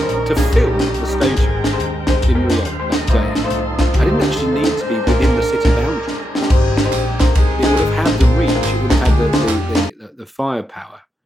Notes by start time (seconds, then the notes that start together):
Already playing: D#3 G3 C#4 D#4 A#4 C#5 D#5 G5 A#5
0.02 G3 C#4 D#4 C5
0.09 A#1, closed hi-hat
0.36 G3 C#4 D#4 F4 G#4, kick, snare, closed hi-hat
0.52 A#1 G4, kick, closed hi-hat
0.67 G3 C#4 D#4 G4
0.79 snare, closed hi-hat
0.94 C2, closed hi-hat
1.09 G3 C#4 D#4 G4
1.21 G1 G#4, snare, closed hi-hat
1.36 G#1 G#2 G#3 C4 G4 G#4 A#4 C5 G5, kick, closed hi-hat
1.64 snare, closed hi-hat
1.73 G#3 C4 G4 C5
1.80 D#2, closed hi-hat
2.07 G#3 C4 G4 C5, kick, snare, closed hi-hat
2.22 F2, kick, closed hi-hat
2.35 G#3 C4 G4 A#4
2.49 G4 C5, snare, closed hi-hat
2.65 D#2 C5 F5, closed hi-hat
2.79 G#3 C4 G4 C5
2.92 A#4 D#5, snare, closed hi-hat
3.07 A1 A2 F3 A3 C4 D#4 F4 G4 C5 D#5 F5 A5 C6, kick, closed hi-hat
3.12 A4
3.35 snare, closed hi-hat
3.44 A3 D#4 F4 C5
3.50 C2, closed hi-hat
3.79 A3 D#4 F4 C5, kick, snare, closed hi-hat
3.94 D2 G4, kick, closed hi-hat
4.09 A3 D#4 F4 C5
4.21 snare, closed hi-hat
4.37 D#2 A4, closed hi-hat
4.51 A3 D#4 F4 C5
4.64 snare, closed hi-hat
4.78 G#3 C4 D4 A#4 C5 D5 G#5 A#5
5.07 A#1 A#3 D4 G#4 A#4 C5, kick, snare, crash
5.22 A#1 A#3 D4 G#4 C5, kick, snare
5.65 A#1 A#3 D4 G#4 D5, kick, snare, crash
6.08 snare
6.35 G3 G4, snare
6.43 snare
6.50 G#1 G#2 G3 G#3 C4 D#4 G4 C5, kick, crash, tambourine
6.77 snare, ride, tambourine
6.85 G#3 C4 D#4 G4 C5
6.92 A#1, clap, ride, tambourine
7.19 G#3 A#3 C4 D#4 G4 A#4 C5, kick, snare, clap, ride, tambourine
7.35 C2 G#3 C4 D#4 G4 G#4 A#4, kick, ride, tambourine
7.62 G#3 C4 D#4 G4 G#4 D#5, snare, ride, tambourine
7.77 G#1, clap, ride, tambourine
8.05 A1 G#3 C4 D#4 G4 C5, snare, ride, tambourine
8.20 A#1 A#2 G#3 A#3 C4 D4 F4 G#4 A#4 C5, kick, ride, tambourine
8.47 snare, ride, tambourine
8.55 G#3 A#3 D4 F4 A#4
8.63 G#1, clap, ride, tambourine
8.89 C2 G#3 A#3 D4 F4 G#4 A#4, kick, snare, clap, ride, tambourine
9.05 D2 G#3 A#3 D4 F4 G4 G#4, kick, ride, tambourine
9.33 G#3 A#3 D4 F4 G#4 C5, snare, ride, tambourine
9.47 F2 G3 G4, clap, ride, tambourine
9.75 F3 G#3 A#3 D4 F4 A#4, snare, ride, tambourine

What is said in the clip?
to fill the stadium in Rio that day, I didn't actually need to be within the city boundary. It would have had the reach. It would have had the the the, the firepower.